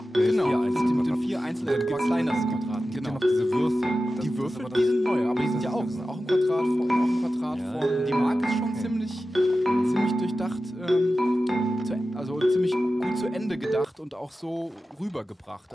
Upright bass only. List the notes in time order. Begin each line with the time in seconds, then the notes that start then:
Already playing: A1
0.76 E1
2.30 F#1
3.83 B1
5.36 D2
6.89 E2
8.42 F#2
9.96 B1
11.49 A1
13.02 D2